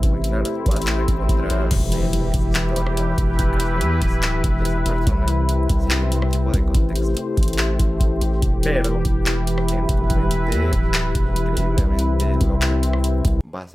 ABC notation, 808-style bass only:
X:1
M:4/4
L:1/8
Q:1/4=143
K:Em
V:1 name="808-style bass" clef=bass
A,,,2 z A,,,2 A,,, A,,, A,,, | E,,,3 E,,,4 E,,, | E,,,2 E,, D,,,2 E,,,2 E,,, | C,,3 C,,4 C,, |
A,,,2 z A,,,2 A,,, A,,, A,,, | E,,,3 E,,,4 E,,, | E,,,2 E,, D,,,2 E,,,2 E,,, | C,,3 C,,4 C,, |]